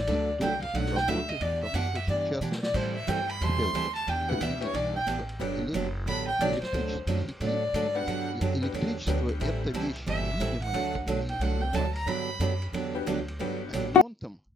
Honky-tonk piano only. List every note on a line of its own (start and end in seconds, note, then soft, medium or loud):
3.07 3.26 G3 medium
3.07 3.26 A3 medium
3.07 3.26 C4 medium
3.07 3.27 E4 medium
3.07 3.27 G4 medium
3.61 3.72 G3 medium
3.61 3.73 A3 medium
3.61 3.73 C4 medium
3.61 3.73 E4 medium
3.61 3.73 A4 medium
4.28 4.59 G3 medium
4.28 4.59 B3 medium
4.28 4.60 D4 medium
4.28 4.60 E4 medium
4.28 4.60 G4 medium
4.60 4.72 G3 medium
4.60 4.72 B3 medium
4.60 4.72 D4 medium
4.60 4.73 E4 medium
4.60 4.72 G4 medium
5.39 5.59 G3 medium
5.39 5.59 B3 medium
5.39 5.59 D4 medium
5.39 5.59 F#4 medium
5.39 5.60 G4 medium
7.95 8.38 G3 medium
7.95 8.38 B3 medium
7.95 8.38 D4 medium
7.95 8.38 F#4 medium
7.95 8.38 G4 medium
8.62 8.72 G3 medium
8.62 8.73 B3 medium
8.62 8.73 D4 medium
8.62 8.73 F#4 medium
8.62 8.73 G4 medium
9.07 9.39 G3 medium
9.07 9.41 B3 medium
9.07 9.41 D4 medium
9.07 9.41 F#4 medium
9.07 9.40 G4 medium
9.40 9.91 G3 medium
9.40 9.91 A3 medium
9.40 9.91 C4 medium
9.40 9.91 E4 medium
9.40 9.91 G4 medium
10.74 10.93 F#3 medium
10.74 10.93 A3 medium
10.74 10.93 D4 medium
10.74 10.93 F#4 medium
10.74 10.93 A4 medium
12.94 13.05 G3 medium
12.94 13.05 B3 medium
12.94 13.05 D4 medium
12.94 13.06 F#4 medium
12.94 13.06 G4 medium
13.40 14.01 G3 medium
13.40 14.01 B3 medium
13.40 14.01 D4 medium
13.40 14.01 F#4 medium
13.40 14.01 G4 medium